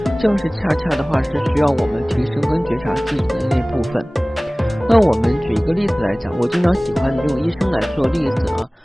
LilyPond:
<<
  \new Staff \with { instrumentName = "Grand piano" } { \time 4/4 \key a \minor \tempo 4 = 139 e''8 c''8 r8 b'8 d''8 c''8 b'8 a'8 | gis'4. a'8 b'8 a'4 c''8 | f''8 d''8 r8 c''8 d''8 c''8 b'8 a'8 | gis'4. b'4 gis'4 gis'8 |
e''8 c''8 r8 b'8 d''8 c''8 b'8 a'8 | }
  \new Staff \with { instrumentName = "Synth keys" } { \time 4/4 \key a \minor <b c' a'>4. r4 <b c' e'>4 r8 | <a b c'>4. r4 <b c' a'>4 r8 | <d a f'>4. r4 <d a f'>4 r8 | <e b gis'>4. r4 <e b gis'>4 r8 |
<b c' a'>4. r4 <b c' e'>4 r8 | }
  \new Staff \with { instrumentName = "Analog synth pad" } { \time 4/4 \key a \minor << { b'1~ | b'1 | a1 | b'1~ |
b'1 | } \\ { <c a>1~ | <c a>1 | <d f'>1 | <e gis'>1 |
<c a>1 | } >> }
  \new Staff \with { instrumentName = "808-style bass" } { \clef bass \time 4/4 \key a \minor a,,4 a,16 a,,16 gis,,8 c,16 gis,,16 a,,8 a,16 e,8. | a,,8 e,16 a,8. a,,4.~ a,,16 a,,8 a,16 | d,8. d16 r8 d,8 r8 a,8 c,16 d,8. | e,,8 e,16 e,,8. e,,8. e,16 r8. e,,8 d,,16 |
a,,4 a,16 a,,16 gis,,8 c,16 gis,,16 a,,8 a,16 e,8. | }
  \new DrumStaff \with { instrumentName = "Drums" } \drummode { \time 4/4 <hh bd>8. hh16 r8 <hh bd ss>8 hc8 bd16 hh16 r16 bd16 hh16 hh16 | <hh bd>8. <hh bd>16 r8 <hh bd ss>8 r8. <hc hh>16 <hc hh>16 bd16 <hh ss>16 hh16 | <hh bd>8. hh16 r8 <hh bd ss>8 hc8 bd16 hh16 r16 bd16 hh16 hh16 | <hh bd>8. <hh bd>16 r8 <hh bd ss>8 r8. hh16 <hc hh>16 bd16 hho16 hh16 |
<hh bd>8. hh16 r8 <hh bd ss>8 hc8 bd16 hh16 r16 bd16 hh16 hh16 | }
>>